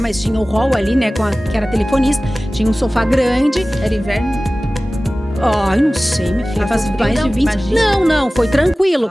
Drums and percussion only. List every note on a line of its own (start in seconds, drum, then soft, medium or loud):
0.13 shaker medium
0.25 kick loud
0.25 low conga medium
0.25 shaker medium
0.55 low bongo medium
0.55 low conga medium
0.55 shaker medium
0.72 finger snap medium
0.72 kick loud
0.72 cross-stick loud
0.72 shaker medium
0.85 high bongo medium
0.85 shaker medium
1.16 finger snap medium
1.16 cross-stick loud
1.16 open hi-hat medium
1.16 low bongo medium
1.16 shaker medium
1.32 finger snap medium
1.32 cross-stick loud
1.32 mid tom loud
1.32 shaker medium
1.46 kick medium
1.46 low conga medium
1.46 shaker medium
1.75 kick medium
1.75 shaker medium
1.93 low bongo medium
1.93 shaker medium
2.05 high bongo medium
2.05 shaker medium
2.23 mid tom loud
2.23 high bongo medium
2.35 finger snap medium
2.35 cross-stick medium
2.35 mid tom medium
2.35 shaker medium
2.53 low bongo medium
2.53 shaker medium
2.66 low conga medium
2.66 shaker medium
2.95 low bongo medium
2.95 low conga medium
2.95 shaker medium
3.12 finger snap medium
3.12 kick loud
3.12 cross-stick loud
3.12 shaker medium
3.26 high bongo medium
3.26 shaker medium
3.56 finger snap medium
3.56 cross-stick loud
3.56 open hi-hat medium
3.56 low bongo medium
3.56 shaker medium
3.72 finger snap medium
3.72 cross-stick medium
3.72 mid tom loud
3.72 shaker medium
3.86 kick medium
3.86 low conga medium
3.86 shaker medium
4.15 kick medium
4.15 shaker medium
4.33 low bongo medium
4.33 shaker medium
4.46 kick loud
4.46 high bongo medium
4.46 shaker medium
4.63 mid tom medium
4.63 high bongo medium
4.75 finger snap medium
4.75 cross-stick medium
4.75 mid tom medium
4.75 shaker medium
4.93 low bongo medium
4.93 shaker medium
5.05 kick loud
5.05 low conga medium
5.05 shaker medium
5.35 low bongo medium
5.35 low conga medium
5.35 shaker medium
5.52 finger snap medium
5.52 kick loud
5.52 cross-stick loud
5.52 shaker medium
5.66 high bongo medium
5.66 shaker medium
5.96 finger snap medium
5.96 cross-stick loud
5.96 open hi-hat medium
5.96 low bongo medium
5.96 shaker medium
6.12 finger snap medium
6.12 cross-stick loud
6.12 mid tom loud
6.12 shaker medium
6.26 kick medium
6.26 low conga medium
6.26 shaker medium
6.55 kick medium
6.55 shaker medium
6.73 low bongo medium
6.73 shaker medium
6.86 high bongo medium
6.86 shaker medium
7.03 mid tom medium
7.03 high bongo medium
7.15 finger snap medium
7.15 cross-stick loud
7.15 mid tom medium
7.15 shaker medium
7.33 low bongo medium
7.33 shaker medium
7.45 low conga medium
7.45 shaker medium
7.75 low bongo medium
7.75 low conga medium
7.75 shaker medium
7.92 finger snap medium
7.92 kick loud
7.92 cross-stick loud
7.92 shaker medium
8.05 high bongo medium
8.05 shaker medium
8.36 finger snap medium
8.36 cross-stick loud
8.36 open hi-hat medium
8.36 low bongo medium
8.36 shaker medium
8.52 finger snap medium
8.52 cross-stick medium
8.52 mid tom loud
8.52 shaker medium
8.66 kick medium
8.66 low conga medium
8.66 shaker medium